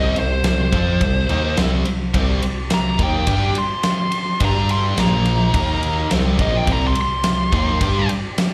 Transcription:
0.00 0.14 C2 medium
0.00 0.15 C3 medium
0.00 0.15 G3 medium
0.00 0.16 C4 loud
0.00 0.17 D#5 medium
0.16 0.43 C2 medium
0.16 0.39 C3 medium
0.16 0.39 G3 medium
0.16 0.45 C5 medium
0.16 ride medium
0.44 0.71 C2 medium
0.44 0.67 C3 medium
0.44 0.68 G3 medium
0.44 snare loud
0.44 ride medium
0.48 1.57 C5 loud
0.72 0.99 F2 loud
0.72 1.00 F3 medium
0.72 1.00 C4 medium
0.72 1.01 F4 medium
0.72 kick loud
0.72 ride medium
1.01 1.28 C2 medium
1.01 1.24 C3 medium
1.01 1.24 G3 medium
1.01 kick loud
1.01 ride loud
1.29 1.56 D#2 medium
1.29 1.57 D#3 medium
1.29 1.57 A#3 medium
1.29 1.58 D#4 loud
1.29 ride medium
1.57 1.84 C2 medium
1.57 1.85 C3 medium
1.57 1.86 G3 medium
1.57 1.86 C4 loud
1.57 snare loud
1.57 ride medium
1.85 2.13 C2 soft
1.85 muted overdriven electric guitar stroke medium
1.85 muted distorted electric guitar stroke medium
1.85 ride medium
2.14 2.41 C2 loud
2.14 2.41 C3 medium
2.14 2.42 G3 loud
2.14 4.39 C4 medium
2.14 2.42 C4 loud
2.14 4.39 G4 medium
2.14 4.39 D5 medium
2.14 kick loud
2.14 ride loud
2.42 2.70 C2 soft
2.42 muted distorted electric guitar stroke medium
2.42 muted overdriven electric guitar stroke medium
2.42 ride medium
2.70 2.98 C2 soft
2.70 3.00 A#5 loud
2.70 muted distorted electric guitar stroke medium
2.70 muted overdriven electric guitar stroke medium
2.70 snare loud
2.70 ride loud
2.98 3.26 D#2 loud
2.98 3.27 D#3 medium
2.98 3.26 A#3 loud
2.98 3.27 D#4 medium
2.98 kick loud
2.98 ride medium
3.03 3.56 G5 medium
3.27 3.54 G2 medium
3.27 3.55 G3 medium
3.27 3.55 D4 loud
3.27 3.55 G4 loud
3.27 kick loud
3.27 ride loud
3.55 4.40 C6 loud
3.55 ride medium
3.83 snare loud
3.83 ride medium
4.12 ride medium
4.40 4.94 G2 loud
4.40 4.97 G3 loud
4.40 4.97 G3 medium
4.40 4.97 D4 medium
4.40 4.98 D4 medium
4.40 4.97 G4 loud
4.40 4.98 A4 medium
4.40 kick loud
4.40 ride loud
4.45 4.71 A#5 medium
4.69 4.98 C6 medium
4.69 ride medium
4.97 5.51 A#1 loud
4.97 5.53 A#2 medium
4.97 5.54 F3 medium
4.97 5.54 A#3 medium
4.97 5.53 A#3 loud
4.97 5.54 F4 medium
4.97 5.54 C5 medium
4.97 6.09 A#5 medium
4.97 snare loud
4.97 ride medium
5.25 ride medium
5.53 6.07 D#2 loud
5.53 6.10 D#3 loud
5.53 6.10 A#3 loud
5.53 6.10 D#4 medium
5.53 6.11 D#4 loud
5.53 6.11 A#4 medium
5.53 6.10 F5 medium
5.53 kick loud
5.53 ride loud
5.83 ride medium
6.11 6.38 C2 medium
6.11 6.38 C3 medium
6.11 6.39 G3 loud
6.11 8.54 C4 medium
6.11 6.39 C4 medium
6.11 8.54 G4 medium
6.11 8.54 D5 medium
6.11 snare loud
6.11 ride medium
6.39 6.66 A#1 loud
6.39 6.66 A#2 medium
6.39 6.67 F3 medium
6.39 6.67 A#3 loud
6.39 6.54 D#5 loud
6.39 kick loud
6.39 ride medium
6.57 6.72 G5 medium
6.66 6.94 C2 loud
6.66 6.95 C3 loud
6.66 6.95 G3 loud
6.66 6.95 C4 loud
6.66 kick loud
6.66 ride loud
6.72 6.84 A#5 medium
6.87 6.99 C6 loud
6.95 7.24 C2 soft
6.95 muted distorted electric guitar stroke medium
6.95 muted overdriven electric guitar stroke medium
6.95 ride medium
7.01 8.09 C6 loud
7.24 7.51 C2 soft
7.24 muted distorted electric guitar stroke medium
7.24 muted overdriven electric guitar stroke medium
7.24 snare loud
7.24 ride medium
7.52 7.79 D#2 loud
7.52 7.80 D#3 medium
7.52 7.80 A#3 loud
7.52 7.81 D#4 loud
7.52 kick loud
7.52 ride medium
7.80 8.08 G2 medium
7.80 8.08 G3 medium
7.80 8.09 D4 medium
7.80 8.09 G4 loud
7.80 kick loud
7.80 ride loud
8.09 ride medium
8.38 snare loud
8.38 ride loud

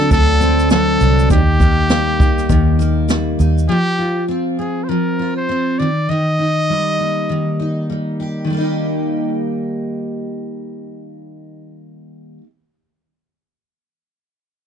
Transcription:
0.00 0.10 D3 medium
0.00 0.69 F#3 medium
0.00 0.39 C4 medium
0.00 0.99 D4 medium
0.00 0.12 A4 loud
0.11 0.96 D2 medium
0.11 1.30 D3 medium
0.11 0.67 A4 loud
0.11 kick medium
0.11 shaker medium
0.40 1.37 C4 medium
0.40 shaker medium
0.59 shaker medium
0.70 1.37 F#3 medium
0.70 1.27 A4 loud
0.70 snare loud
0.70 shaker medium
1.00 1.28 C2 medium
1.00 1.37 D4 medium
1.00 shaker medium
1.19 shaker medium
1.30 2.46 D#2 medium
1.30 2.48 D#3 medium
1.30 3.06 G4 loud
1.30 kick medium
1.30 shaker medium
1.60 2.78 A#3 medium
1.60 kick medium
1.60 shaker soft
1.90 3.07 G3 medium
1.90 snare loud
1.90 shaker medium
2.20 3.38 D#4 medium
2.20 kick loud
2.20 shaker soft
2.38 snare soft
2.38 shaker soft
2.49 3.35 D#2 loud
2.49 3.76 D#3 medium
2.49 kick medium
2.49 shaker medium
2.79 3.76 A#3 medium
2.79 shaker medium
3.09 3.68 G3 medium
3.09 snare loud
3.09 shaker medium
3.39 3.67 D#2 medium
3.39 3.76 D#4 medium
3.39 shaker medium
3.58 shaker medium
3.69 4.88 F3 medium
3.69 4.25 G4 loud
3.99 5.18 F4 soft
4.28 4.58 C4 medium
4.59 5.48 C4 soft
4.59 4.86 G#4 medium
4.84 4.91 C5 medium
4.89 5.86 F3 medium
4.89 5.36 A#4 medium
5.19 5.86 F4 medium
5.37 5.80 C5 medium
5.49 5.86 C4 medium
5.79 6.09 D#3 medium
5.79 6.11 D5 medium
6.09 7.29 D#3 medium
6.09 7.90 D#5 loud
6.39 7.59 D#4 soft
6.70 7.89 G3 medium
6.99 8.54 A#3 soft
7.29 8.44 D#3 medium
7.59 8.58 D#4 soft
7.90 8.50 G3 medium
8.20 8.62 G4 medium
8.44 12.38 D#3 medium
8.50 12.41 G3 medium
8.54 12.43 A#3 medium
8.54 12.45 D#4 medium
8.62 12.47 G4 medium

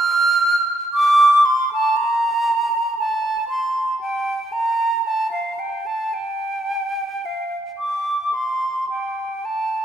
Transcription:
0.00 0.66 F6 medium
0.94 1.47 D6 medium
1.45 1.70 C6 medium
1.73 1.98 A5 medium
1.97 2.98 A#5 medium
2.99 3.48 A5 medium
3.49 3.99 C6 medium
4.01 4.54 G5 medium
4.52 5.05 A#5 medium
5.06 5.31 A5 medium
5.32 5.61 F5 medium
5.59 5.88 G5 soft
5.86 6.15 A5 medium
6.13 7.27 G5 medium
7.25 7.56 F5 soft
7.78 8.35 D6 medium
8.33 8.89 C6 soft
8.90 9.47 G5 soft
9.45 9.85 A5 medium

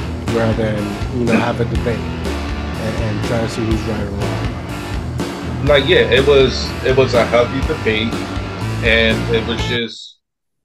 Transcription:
0.03 0.26 E1 medium
0.03 0.23 E2 medium
0.03 0.23 B2 medium
0.27 0.50 A1 loud
0.27 0.51 A2 medium
0.27 0.52 E3 medium
0.27 0.52 A3 medium
0.27 snare loud
0.27 open hi-hat soft
0.52 0.72 E2 medium
0.52 0.72 B2 medium
0.52 kick medium
0.76 0.99 G1 medium
0.76 1.00 G2 medium
0.76 1.01 D3 loud
0.76 1.01 G3 loud
0.76 open hi-hat medium
0.91 snare soft
1.02 1.24 E1 medium
1.02 1.21 E2 medium
1.02 1.21 B2 medium
1.02 kick medium
1.26 snare loud
1.26 open hi-hat soft
1.51 1.73 E1 medium
1.51 1.70 E2 medium
1.51 1.71 B2 medium
1.75 2.21 E1 medium
1.75 2.23 E2 medium
1.75 2.23 B2 medium
1.75 2.24 E3 loud
1.75 kick loud
1.75 open hi-hat medium
2.24 2.70 D2 loud
2.24 2.72 D3 medium
2.24 2.72 A3 loud
2.24 2.73 D4 loud
2.24 snare loud
2.24 open hi-hat medium
2.49 kick medium
2.73 2.96 E1 medium
2.73 2.97 E2 loud
2.73 2.97 B2 loud
2.73 2.97 E3 loud
2.73 open hi-hat medium
2.88 snare soft
2.98 3.20 A1 medium
2.98 3.21 A2 medium
2.98 3.22 E3 medium
2.98 3.22 A3 medium
2.98 kick medium
3.22 3.45 E1 medium
3.22 3.46 E2 medium
3.22 3.46 B2 loud
3.22 3.46 E3 loud
3.22 snare loud
3.22 open hi-hat medium
3.46 3.70 G1 medium
3.46 3.70 G2 medium
3.46 3.70 D3 medium
3.46 3.71 G3 loud
3.71 3.94 E1 loud
3.71 3.95 E2 medium
3.71 3.95 B2 medium
3.71 3.95 E3 medium
3.71 kick loud
3.71 open hi-hat medium
3.96 4.18 E1 medium
3.96 4.16 E2 medium
3.96 4.16 B2 medium
4.20 4.42 A1 loud
4.20 4.44 A2 loud
4.20 4.44 E3 loud
4.20 4.44 A3 loud
4.20 snare loud
4.20 open hi-hat medium
4.45 4.67 E1 medium
4.45 4.64 E2 medium
4.45 4.64 B2 medium
4.45 kick medium
4.69 4.92 G1 medium
4.69 4.93 G2 loud
4.69 4.93 D3 loud
4.69 4.93 G3 loud
4.69 open hi-hat medium
4.83 snare soft
4.94 5.16 E1 medium
4.94 5.13 E2 medium
4.94 5.13 B2 medium
4.94 kick medium
5.18 snare loud
5.18 open hi-hat medium
5.42 5.65 E1 medium
5.42 5.62 E2 medium
5.42 5.63 B2 medium
5.66 6.12 E1 medium
5.66 6.15 E2 loud
5.66 6.15 B2 loud
5.66 6.16 E3 loud
5.66 kick loud
5.66 open hi-hat medium
6.15 6.61 D2 loud
6.15 6.64 D3 medium
6.15 6.64 A3 loud
6.15 6.64 D4 loud
6.15 snare loud
6.15 open hi-hat medium
6.40 kick medium
6.63 6.87 E1 medium
6.63 6.88 E2 loud
6.63 6.88 B2 loud
6.63 6.87 E3 loud
6.63 open hi-hat medium
6.88 7.12 A1 medium
6.88 7.12 A2 medium
6.88 7.13 E3 medium
6.88 7.13 A3 loud
6.88 kick medium
7.13 7.36 E1 medium
7.13 7.37 E2 medium
7.13 7.37 B2 medium
7.13 7.38 E3 medium
7.13 snare loud
7.13 open hi-hat medium
7.37 7.61 G1 medium
7.37 7.60 G2 medium
7.37 7.61 D3 loud
7.37 7.62 G3 loud
7.62 8.57 G1 loud
7.62 8.60 G2 loud
7.62 8.60 D3 medium
7.62 8.60 G3 loud
7.62 kick loud
7.62 open hi-hat medium
8.11 snare loud
8.11 open hi-hat medium
8.36 kick medium
8.60 8.84 A1 medium
8.60 8.84 A2 medium
8.60 8.85 E3 loud
8.60 8.85 A3 loud
8.60 open hi-hat medium
8.85 9.08 D2 medium
8.85 9.10 D3 medium
8.85 9.10 A3 medium
8.85 9.10 D4 medium
8.85 kick medium
9.10 9.33 A#1 medium
9.10 9.34 A#2 medium
9.10 9.34 F3 loud
9.10 9.35 A#3 loud
9.10 snare loud
9.10 open hi-hat medium
9.34 9.58 E1 medium
9.34 9.59 E2 loud
9.34 9.59 B2 medium
9.34 9.59 E3 loud
9.59 9.78 A1 medium
9.59 9.78 A2 medium
9.59 9.78 E3 medium
9.59 9.78 A4 medium
9.59 kick loud
9.59 open hi-hat medium

